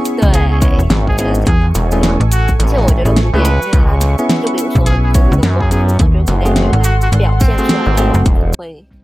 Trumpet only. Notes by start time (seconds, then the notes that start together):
0.34 G#4
0.51 G#4
1.08 G#4
1.19 G#4
1.47 G#4
2.31 F#4
3.34 B4
4.86 G#4
5.03 G#4
5.60 G#4
5.71 G#4
6.84 F#4
7.02 F#4
7.41 C4